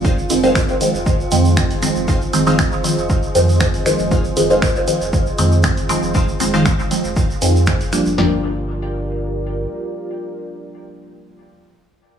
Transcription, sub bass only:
\new Staff \with { instrumentName = "Sub bass" } { \clef bass \time 4/4 \key g \phrygian \tempo 4 = 118 f,,8 f,,8. f,,16 r16 f,,8. f,8. f,,8 f,,16~ | f,,8 f,,8. f,,16 r16 f,,8. f,8. f,,8 f,,16~ | f,,8 f,,8. f,,16 r16 f,,8. f,8. f,,8 f,,16~ | f,,8 f,,8. f,,16 r16 f,,8. f,8. f,,8 f,,16 |
g,,2. r4 | r1 | }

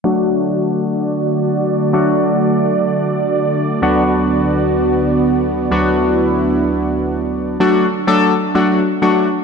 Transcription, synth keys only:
\new Staff \with { instrumentName = "Synth keys" } { \time 4/4 \key d \major \tempo 4 = 127 <fis a d' fis'>1 | <fis a d' fis'>1 | <d, fis b d' fis'>1 | <d, fis b d' fis'>1 |
<fis a d' fis'>8 r8 <fis a d' a'>8 r8 <fis a d' fis'>8 r8 <fis a d' fis'>8 r8 | }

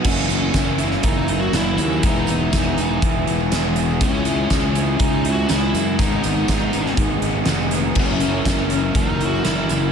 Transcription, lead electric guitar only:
\new Staff \with { instrumentName = "Lead electric guitar" } { \time 4/4 \key fis \mixolydian \tempo 4 = 121 cis'2 \tuplet 3/2 { dis'4 fis'8 } e'4 | dis'2 r2 | cis'2 \tuplet 3/2 { dis'4 fis'8 } e'4 | dis'2 r2 |
cis'2 \tuplet 3/2 { dis'4 fis'8 } e'4 | }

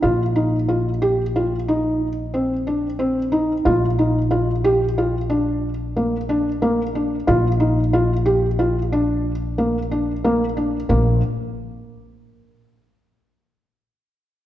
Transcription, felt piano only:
\new Staff \with { instrumentName = "Felt piano" } { \time 11/8 \key bes \major \tempo 4 = 91 f'8 ees'8 f'8 g'8 f'8 ees'4 c'8 d'8 c'8 ees'8 | f'8 ees'8 f'8 g'8 f'8 d'4 bes8 d'8 bes8 d'8 | f'8 ees'8 f'8 g'8 f'8 d'4 bes8 d'8 bes8 d'8 | bes8 r1 r4 | }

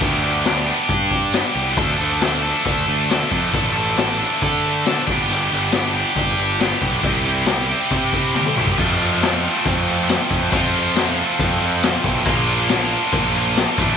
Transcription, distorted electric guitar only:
\new Staff \with { instrumentName = "Distorted electric guitar" } { \time 4/4 \key d \dorian \tempo 4 = 137 <b d' g'>8 <d' g'>8 <b d' g'>8 <d' g'>4. <b d' g'>8 <d' g'>8 | <f a d' a'>8 <a d' a'>8 <f a d' a'>8 <a d' a'>4. <f a d' a'>8 <a d' a'>8 | <f a d' a'>8 <a d' a'>8 <f a d' a'>8 <a d' a'>4. <f a d' a'>8 <b d' g'>8 | <b d' g'>8 <d' g'>8 <b d' g'>8 <d' g'>4. <b d' g'>8 <d' g'>8 |
<g c' e' g'>8 <c' e' g'>8 <g c' e' g'>8 <c' e' g'>4. <g c' e' g'>8 <c' e' g'>8 | \key f \major <f a c' f'>1 | <f a c' f'>1 | <bes d' f'>2.~ <bes d' f'>8 <e a d'>8 | }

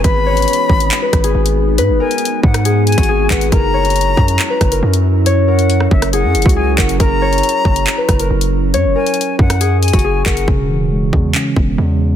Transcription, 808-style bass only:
\new Staff \with { instrumentName = "808-style bass" } { \clef bass \time 4/4 \key fis \mixolydian \tempo 4 = 138 gis,,4 r8 gis,,8 r8 gis,,8 gis,,4 | gis,16 gis,,16 r4 gis,4~ gis,16 gis,,8. gis,,8 | fis,,4. fis,8 r8 fis,,8 fis,4~ | fis,4. fis,,8. fis,16 fis,,16 cis,8. fis,,8 |
fis,,4 r8 fis,,8 r8 fis,,8 fis,,4 | fis,16 fis,,16 r4 fis,4~ fis,16 fis,,8. fis,,8 | e,,4. e,8 r8 e,,8 e,4 | }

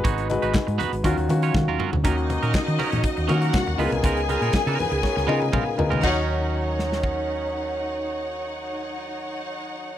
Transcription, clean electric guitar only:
\new Staff \with { instrumentName = "Clean electric guitar" } { \time 4/4 \key ees \minor \tempo 4 = 120 <ces' ees' ges' des''>8 r16 <ces' ees' ges' ces''>16 r8 <ces' ees' ges' ces''>16 r16 <ges des' f' bes'>16 r8 <ges des' f' des''>16 r16 <ges des' f' bes'>16 <ges des' f' bes'>16 r16 | <ges des' ees' bes'>16 r8 <ges des' ees' bes'>16 r8 <ges des' ees' bes'>16 <ges des' ees' des''>16 r8 <ges des' ees' bes'>16 <ges des' ees' bes'>16 r8 <ces' ees' f' ces''>16 r16 | <ces' ees' f' bes'>16 r16 <ces' ees' f' bes'>16 <ces' ees' f' bes'>16 r16 <ces' ees' f' bes'>8 r8. <ces' ees' f' bes'>16 r16 <ces' ees' f' bes'>16 r8 <ces' ees' f' bes'>16 | <ges des' ees' bes'>1~ |
<ges des' ees' bes'>1 | }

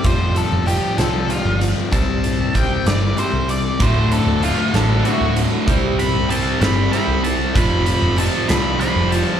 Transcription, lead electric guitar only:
\new Staff \with { instrumentName = "Lead electric guitar" } { \time 6/8 \key c \lydian \tempo 4. = 64 c''8 a'8 g'8 a'8 f'8 r8 | a''4 g''8 d''8 c''8 d''8 | c''8 a'8 f'8 a'8 fis'8 r8 | r8 b''8 a''8 b''8 b''8 a''8 |
b''8 b''8 a''8 b''8 b''8 a''8 | }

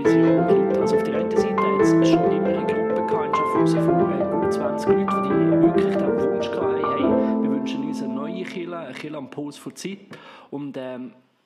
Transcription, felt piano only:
\new Staff \with { instrumentName = "Felt piano" } { \time 4/4 \key a \phrygian \tempo 4 = 137 a'8 c''8 a'8 c''8 a'8 c''8 a'8 c'''8 | a'8 c''8 a'8 c''8 a'8 c''8 a'8 c'''8 | g'8 d''8 g'8 d''8 g'8 d''8 g'8 d'''8 | g'8 d''8 g'8 d''8 g'8 d''8 g'8 d'''8 |
<c' e' a' c''>1~ | <c' e' a' c''>1 | }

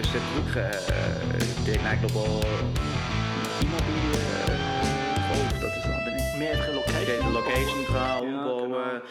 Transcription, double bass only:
\new Staff \with { instrumentName = "Double bass" } { \clef bass \time 4/4 \key e \minor \tempo 4 = 88 e,,8 e,,8 r16 a,,16 e,,16 e,,8 e,,16 e,,16 e,,8 e,,16 a,,16 e,,16 | d,16 e,,16 a,,8. e,,16 g,,16 b,,16 g,,8 e,,8 d,8. a,,16 | c,8 c,8 c,8 c,8 a,,8 c,8 c,8 gis,,8 | }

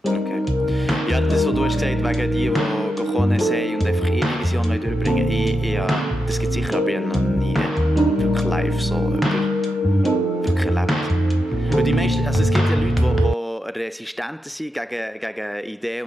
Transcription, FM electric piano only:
\new Staff \with { instrumentName = "FM electric piano" } { \time 4/4 \key ees \lydian \tempo 4 = 72 <g c' ees' bes'>4. <g d' ees' bes'>2~ <g d' ees' bes'>8 | <f c' ees' a'>2 <d bes c' a'>2 | <g c' ees' bes'>4. <g d' ees' bes'>2~ <g d' ees' bes'>8 | <f c' ees' a'>2 <d bes c' a'>2 | }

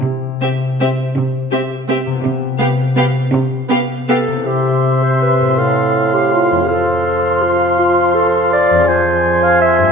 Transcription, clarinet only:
\new Staff \with { instrumentName = "Clarinet" } { \time 3/4 \key c \major \tempo 4 = 162 r2. | r2. | r2. | r2 a'4 |
g'4. c''8 b'4 | a'4. g'8 f'4 | a'2 f'4 | f'4 a'4 d''4 |
c''4. f''8 e''4 | }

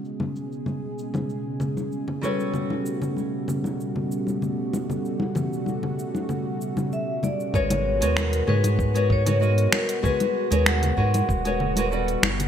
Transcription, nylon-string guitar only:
\new Staff \with { instrumentName = "Nylon-string guitar" } { \time 4/4 \key gis \dorian \tempo 4 = 96 <gis fis' ais' b' cis''>2.~ <gis fis' ais' b' cis''>8 <g fis' a' b' cis''>8~ | <g fis' a' b' cis''>1~ | <g fis' a' b' cis''>2.~ <g fis' a' b' cis''>8 r8 | <gis fis' ais' b' cis''>8. <gis fis' ais' b' cis''>8. <gis fis' gis' b' cis''>8. <gis fis' ais' b' cis''>8 <gis fis' ais' b' cis''>16 <gis fis' ais' b' dis''>4 |
<gis fis' gis' b' cis''>8. <gis fis' ais' b' cis''>8. <gis fis' ais' b' cis''>8. <gis fis' ais' b' cis''>8 <gis fis' ais' b' cis''>16 <g fis' a' b' d''>4 | }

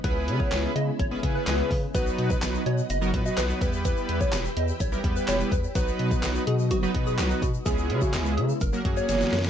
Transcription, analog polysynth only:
\new Staff \with { instrumentName = "Analog polysynth" } { \time 4/4 \key b \major \tempo 4 = 126 <b cis' e' gis' b'>4. r8. <b cis' e' gis' b'>16 <b cis' e' gis' b'>4 r8 | <fis b dis' fis' b'>4. r8. <fis b dis' fis' ais'>16 <fis b dis' fis' b'>4 <g b e' g' b'>8~ | <g b e' g' b'>4 r4 r16 <g b e' g' ais'>16 <g b e' g' b'>4 r8 | <fis b dis' fis' b'>4. r8. <fis b dis' fis' b'>16 <fis b dis' fis' b'>4 r8 |
<gis b cis' e' gis'>4. r8. <fis ais cis' fis' ais'>16 <fis ais cis' fis' gis'>4 r8 | }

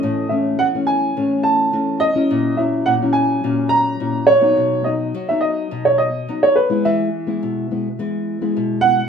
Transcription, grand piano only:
\new Staff \with { instrumentName = "Grand piano" } { \time 4/4 \key e \major \tempo 4 = 106 dis''8 e''8 fis''8 gis''4 a''4 dis''8~ | dis''8 e''8 fis''8 gis''4 ais''4 cis''8~ | cis''8 dis''8. e''16 dis''8. cis''16 dis''8. cis''16 b'8 | e''2. r8 fis''8 | }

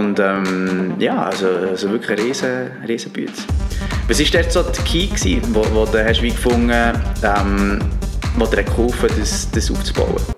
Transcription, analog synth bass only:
\new Staff \with { instrumentName = "Analog synth bass" } { \clef bass \time 4/4 \key f \dorian \tempo 4 = 139 r1 | r1 | r16 g,,16 f,,16 g,,16 r16 g,,16 g,,16 g,,16 r16 g,,16 g,,16 g,,16 r16 g,,16 g,,16 g,,16 | r16 f,,16 f,,16 f,,16 r16 f,,16 f,,16 f,,16 r16 g,,16 g,,16 g,,16 r16 g,,16 g,,16 g,,16 |
r16 g,,16 f,,16 g,,16 r16 g,,16 g,,16 g,,16 r16 g,,16 g,,16 g,,16 r16 g,,16 g,,16 g,,16 | r16 f,,16 f,,16 f,,16 r16 f,,16 f,,16 f,,16 r16 g,,16 g,,16 g,,16 r16 bes,,16 bes,,16 bes,,16 | }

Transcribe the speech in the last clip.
und ähm, ja, also, also wirklich eine riesen, riesen Bühne. Was war dort so der Key gewesen, wo, wo du hast wie gefunden, ähm, wo dir geholfen das, das aufzubauen?